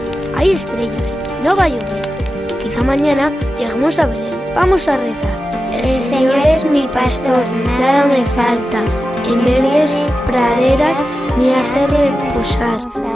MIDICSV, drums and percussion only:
0, 0, Header, 1, 2, 480
1, 0, Start_track
1, 0, Key_signature, -2, "minor"
1, 0, Tempo, 606061
1, 303, Time_signature, 4, 2, 24, 8
1, 10101, End_track
2, 0, Start_track
2, 0, Title_t, "Drums"
2, 50, Note_on_c, 9, 42, 64
2, 129, Note_off_c, 9, 42, 0
2, 171, Note_on_c, 9, 42, 29
2, 250, Note_off_c, 9, 42, 0
2, 293, Note_on_c, 9, 42, 40
2, 299, Note_on_c, 9, 36, 99
2, 373, Note_off_c, 9, 42, 0
2, 379, Note_off_c, 9, 36, 0
2, 417, Note_on_c, 9, 42, 21
2, 497, Note_off_c, 9, 42, 0
2, 532, Note_on_c, 9, 42, 71
2, 612, Note_off_c, 9, 42, 0
2, 656, Note_on_c, 9, 42, 30
2, 735, Note_off_c, 9, 42, 0
2, 777, Note_on_c, 9, 42, 38
2, 780, Note_on_c, 9, 36, 93
2, 856, Note_off_c, 9, 42, 0
2, 860, Note_off_c, 9, 36, 0
2, 898, Note_on_c, 9, 42, 20
2, 977, Note_off_c, 9, 42, 0
2, 1019, Note_on_c, 9, 42, 69
2, 1098, Note_off_c, 9, 42, 0
2, 1141, Note_on_c, 9, 42, 29
2, 1220, Note_off_c, 9, 42, 0
2, 1260, Note_on_c, 9, 36, 104
2, 1261, Note_on_c, 9, 42, 42
2, 1339, Note_off_c, 9, 36, 0
2, 1340, Note_off_c, 9, 42, 0
2, 1379, Note_on_c, 9, 42, 21
2, 1458, Note_off_c, 9, 42, 0
2, 1500, Note_on_c, 9, 42, 71
2, 1580, Note_off_c, 9, 42, 0
2, 1620, Note_on_c, 9, 42, 31
2, 1700, Note_off_c, 9, 42, 0
2, 1737, Note_on_c, 9, 42, 42
2, 1741, Note_on_c, 9, 36, 93
2, 1817, Note_off_c, 9, 42, 0
2, 1820, Note_off_c, 9, 36, 0
2, 1859, Note_on_c, 9, 42, 20
2, 1938, Note_off_c, 9, 42, 0
2, 1980, Note_on_c, 9, 42, 70
2, 2060, Note_off_c, 9, 42, 0
2, 2099, Note_on_c, 9, 42, 27
2, 2178, Note_off_c, 9, 42, 0
2, 2220, Note_on_c, 9, 42, 41
2, 2223, Note_on_c, 9, 36, 98
2, 2299, Note_off_c, 9, 42, 0
2, 2302, Note_off_c, 9, 36, 0
2, 2336, Note_on_c, 9, 42, 19
2, 2415, Note_off_c, 9, 42, 0
2, 2455, Note_on_c, 9, 42, 71
2, 2534, Note_off_c, 9, 42, 0
2, 2579, Note_on_c, 9, 42, 29
2, 2658, Note_off_c, 9, 42, 0
2, 2696, Note_on_c, 9, 42, 39
2, 2703, Note_on_c, 9, 36, 94
2, 2775, Note_off_c, 9, 42, 0
2, 2783, Note_off_c, 9, 36, 0
2, 2815, Note_on_c, 9, 42, 21
2, 2895, Note_off_c, 9, 42, 0
2, 2936, Note_on_c, 9, 42, 68
2, 3015, Note_off_c, 9, 42, 0
2, 3060, Note_on_c, 9, 42, 31
2, 3139, Note_off_c, 9, 42, 0
2, 3180, Note_on_c, 9, 42, 40
2, 3184, Note_on_c, 9, 36, 106
2, 3259, Note_off_c, 9, 42, 0
2, 3263, Note_off_c, 9, 36, 0
2, 3302, Note_on_c, 9, 42, 21
2, 3381, Note_off_c, 9, 42, 0
2, 3422, Note_on_c, 9, 42, 68
2, 3501, Note_off_c, 9, 42, 0
2, 3542, Note_on_c, 9, 42, 30
2, 3621, Note_off_c, 9, 42, 0
2, 3661, Note_on_c, 9, 42, 43
2, 3662, Note_on_c, 9, 36, 96
2, 3740, Note_off_c, 9, 42, 0
2, 3741, Note_off_c, 9, 36, 0
2, 3777, Note_on_c, 9, 42, 20
2, 3856, Note_off_c, 9, 42, 0
2, 3897, Note_on_c, 9, 42, 72
2, 3976, Note_off_c, 9, 42, 0
2, 4015, Note_on_c, 9, 42, 29
2, 4094, Note_off_c, 9, 42, 0
2, 4136, Note_on_c, 9, 42, 41
2, 4143, Note_on_c, 9, 36, 97
2, 4215, Note_off_c, 9, 42, 0
2, 4222, Note_off_c, 9, 36, 0
2, 4258, Note_on_c, 9, 42, 19
2, 4337, Note_off_c, 9, 42, 0
2, 4376, Note_on_c, 9, 42, 70
2, 4456, Note_off_c, 9, 42, 0
2, 4498, Note_on_c, 9, 42, 29
2, 4577, Note_off_c, 9, 42, 0
2, 4617, Note_on_c, 9, 42, 37
2, 4623, Note_on_c, 9, 36, 87
2, 4697, Note_off_c, 9, 42, 0
2, 4702, Note_off_c, 9, 36, 0
2, 4734, Note_on_c, 9, 42, 20
2, 4813, Note_off_c, 9, 42, 0
2, 4855, Note_on_c, 9, 42, 66
2, 4934, Note_off_c, 9, 42, 0
2, 4977, Note_on_c, 9, 42, 28
2, 5056, Note_off_c, 9, 42, 0
2, 5098, Note_on_c, 9, 42, 42
2, 5102, Note_on_c, 9, 36, 108
2, 5177, Note_off_c, 9, 42, 0
2, 5182, Note_off_c, 9, 36, 0
2, 5222, Note_on_c, 9, 42, 20
2, 5301, Note_off_c, 9, 42, 0
2, 5340, Note_on_c, 9, 42, 66
2, 5419, Note_off_c, 9, 42, 0
2, 5461, Note_on_c, 9, 42, 31
2, 5540, Note_off_c, 9, 42, 0
2, 5578, Note_on_c, 9, 42, 42
2, 5583, Note_on_c, 9, 36, 97
2, 5657, Note_off_c, 9, 42, 0
2, 5662, Note_off_c, 9, 36, 0
2, 5699, Note_on_c, 9, 42, 19
2, 5778, Note_off_c, 9, 42, 0
2, 5817, Note_on_c, 9, 42, 68
2, 5896, Note_off_c, 9, 42, 0
2, 5939, Note_on_c, 9, 42, 30
2, 6018, Note_off_c, 9, 42, 0
2, 6059, Note_on_c, 9, 42, 41
2, 6063, Note_on_c, 9, 36, 95
2, 6139, Note_off_c, 9, 42, 0
2, 6142, Note_off_c, 9, 36, 0
2, 6181, Note_on_c, 9, 42, 19
2, 6260, Note_off_c, 9, 42, 0
2, 6294, Note_on_c, 9, 42, 71
2, 6374, Note_off_c, 9, 42, 0
2, 6418, Note_on_c, 9, 42, 27
2, 6497, Note_off_c, 9, 42, 0
2, 6539, Note_on_c, 9, 42, 39
2, 6543, Note_on_c, 9, 36, 88
2, 6619, Note_off_c, 9, 42, 0
2, 6623, Note_off_c, 9, 36, 0
2, 6665, Note_on_c, 9, 42, 19
2, 6744, Note_off_c, 9, 42, 0
2, 6779, Note_on_c, 9, 42, 69
2, 6858, Note_off_c, 9, 42, 0
2, 6906, Note_on_c, 9, 42, 30
2, 6985, Note_off_c, 9, 42, 0
2, 7022, Note_on_c, 9, 42, 40
2, 7023, Note_on_c, 9, 36, 102
2, 7101, Note_off_c, 9, 42, 0
2, 7102, Note_off_c, 9, 36, 0
2, 7144, Note_on_c, 9, 42, 20
2, 7223, Note_off_c, 9, 42, 0
2, 7263, Note_on_c, 9, 42, 72
2, 7342, Note_off_c, 9, 42, 0
2, 7383, Note_on_c, 9, 42, 29
2, 7462, Note_off_c, 9, 42, 0
2, 7502, Note_on_c, 9, 36, 96
2, 7503, Note_on_c, 9, 42, 38
2, 7581, Note_off_c, 9, 36, 0
2, 7582, Note_off_c, 9, 42, 0
2, 7624, Note_on_c, 9, 42, 20
2, 7703, Note_off_c, 9, 42, 0
2, 7738, Note_on_c, 9, 42, 66
2, 7817, Note_off_c, 9, 42, 0
2, 7861, Note_on_c, 9, 42, 28
2, 7940, Note_off_c, 9, 42, 0
2, 7982, Note_on_c, 9, 36, 98
2, 7982, Note_on_c, 9, 42, 40
2, 8061, Note_off_c, 9, 36, 0
2, 8061, Note_off_c, 9, 42, 0
2, 8102, Note_on_c, 9, 42, 19
2, 8182, Note_off_c, 9, 42, 0
2, 8219, Note_on_c, 9, 42, 70
2, 8298, Note_off_c, 9, 42, 0
2, 8340, Note_on_c, 9, 42, 31
2, 8420, Note_off_c, 9, 42, 0
2, 8460, Note_on_c, 9, 42, 36
2, 8461, Note_on_c, 9, 36, 94
2, 8540, Note_off_c, 9, 36, 0
2, 8540, Note_off_c, 9, 42, 0
2, 8583, Note_on_c, 9, 42, 19
2, 8662, Note_off_c, 9, 42, 0
2, 8702, Note_on_c, 9, 42, 68
2, 8782, Note_off_c, 9, 42, 0
2, 8824, Note_on_c, 9, 42, 29
2, 8903, Note_off_c, 9, 42, 0
2, 8941, Note_on_c, 9, 36, 102
2, 8944, Note_on_c, 9, 42, 39
2, 9020, Note_off_c, 9, 36, 0
2, 9024, Note_off_c, 9, 42, 0
2, 9062, Note_on_c, 9, 42, 20
2, 9141, Note_off_c, 9, 42, 0
2, 9178, Note_on_c, 9, 42, 68
2, 9257, Note_off_c, 9, 42, 0
2, 9303, Note_on_c, 9, 42, 28
2, 9382, Note_off_c, 9, 42, 0
2, 9422, Note_on_c, 9, 36, 89
2, 9422, Note_on_c, 9, 42, 38
2, 9501, Note_off_c, 9, 36, 0
2, 9501, Note_off_c, 9, 42, 0
2, 9543, Note_on_c, 9, 42, 21
2, 9622, Note_off_c, 9, 42, 0
2, 9661, Note_on_c, 9, 42, 61
2, 9740, Note_off_c, 9, 42, 0
2, 9779, Note_on_c, 9, 42, 28
2, 9858, Note_off_c, 9, 42, 0
2, 9896, Note_on_c, 9, 42, 41
2, 9901, Note_on_c, 9, 36, 103
2, 9975, Note_off_c, 9, 42, 0
2, 9980, Note_off_c, 9, 36, 0
2, 10018, Note_on_c, 9, 42, 21
2, 10097, Note_off_c, 9, 42, 0
2, 10101, End_track
0, 0, End_of_file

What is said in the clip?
Hay estrellas, no va a llover. Quizá mañana lleguemos a Belén. Vamos a rezar. El Señor es mi pastor, nada me falta. En verdes praderas me hace reposar.